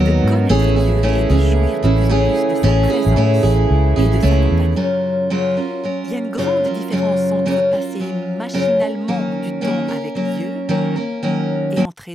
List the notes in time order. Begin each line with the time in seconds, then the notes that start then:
Already playing: D#2 D#3 F#3 B3 D#4 F#4 A#4
0.24 G#2
0.49 A1 C#3 E3 A3 C#4 E4 G#4
0.76 C#4 E4 G#4
1.03 A3 C#4 E4 G#4
1.30 C#2 C#4 E4 G#4
1.83 A1 C#4 E4 G#4
2.09 A3 C#4 E4 G#4
2.63 A1 A3 C#4 E4 G#4
2.90 C#4 E4 G#4
3.06 A1
3.16 A2 A3 C#4 E4 G#4
3.43 A1 C#4 E4 G#4
3.71 C#2
3.96 A1 C#4 E4 G#4
4.22 C#2 A3 C#4 E4 G#4
4.51 E2
4.76 F#2 C#3 F#3 C#4 F4 A#4
5.30 F#2 C#3 F#3 C#4 F4 A#4
5.57 F#3 C#4 F4 A#4
5.84 F#3 C#4 F4 A#4
6.38 F#2 C#3 F#3 C#4 F4 A#4
6.65 F#3 C#4 F4 A#4
6.91 F#2 C#3 F#3 C#4 F4 A#4
7.46 F#2 C#3 F#3 C#4 F4 A#4
7.72 F#3 C#4 F4 A#4
8.00 F#3 C#4 F4 A#4
8.53 F#2 C#3 F#3 C#4 F4 A#4
8.80 A#3 C#4 A#4
9.08 D#3 F#3 A#3 C#4 A#4
9.61 D#3 F#3 A#3 C#4 A#4
9.88 A#3 C#4 A#4
10.15 F#3 A#3 C#4 A#4
10.69 D#3 F#3 A#3 C#4 A#4
10.96 A#3 C#4 A#4
11.23 D#3 F#3 A#3 C#4 A#4
11.76 D#3 F#3 A#3 C#4 A#4